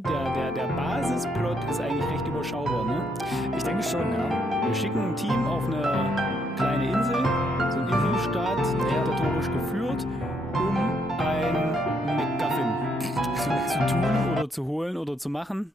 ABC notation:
X:1
M:4/4
L:1/8
Q:"Swing" 1/4=183
K:F
V:1 name="Grand piano"
[cc'] [Gg]2 [Aa]2 [Ff] [Gg] [Ff]- | [Ff] [Gg] [Aa] [Aa] [Bb]3 z | [=B=b] [Ff]2 [Gg]2 [Ee] [Ff] [Ee]- | [Ee] [Ff] [Gg] [Gg] [Aa]3 z |
[cc']3 [ee']2 [gg']3 | [ee']2 [ee'] [dd'] [cc']2 [ff']2 | [dd'] [Aa]2 [Bb] [Aa] [cc'] [Bb] [Gg] | [Ff]6 z2 |
[ac'] [cg]2 [fa] [_eg] [df] [eg] [df]- | [df] [eg] [fa] [fa] [fb]3 z | [^g=b] [df] [fg] [e=g] [df] [ce] [df] [ce] |]
V:2 name="Grand piano" clef=bass
[F,,,F,,]2 [A,CF]2 [F,,,F,,]2 [F,C_E]2 | [B,,,B,,]2 [F,B,D]2 [F,,,F,,]2 [F,B,D]2 | [=B,,,=B,,]2 [F,^G,D]2 [C,,C,]2 [E,_B,D]2 | [F,,A,]2 [G,,B,]2 [A,,C]2 [B,,D]2 |
[C,,C,]2 [E,B,C]2 [G,,,G,,]2 [E,B,C]2 | [C,,C,]2 [G,B,C]2 [F,,,F,,]2 [F,A,C]2 | [B,,,B,,]2 [F,B,D]2 [C,,C,F,A,C]2 [C,,C,E,G,C]2 | [F,,,F,,]2 [F,A,C]2 [C,,C,]2 [E,,,E,,]2 |
[F,,,F,,]2 [F,A,C]2 [F,,,F,,]2 [F,A,_E]2 | [B,,D]2 [C,E]2 [D,F]2 [C,E]2 | [=B,,,=B,,]2 [F,^G,D]2 [C,,C,]2 [=G,_B,D]2 |]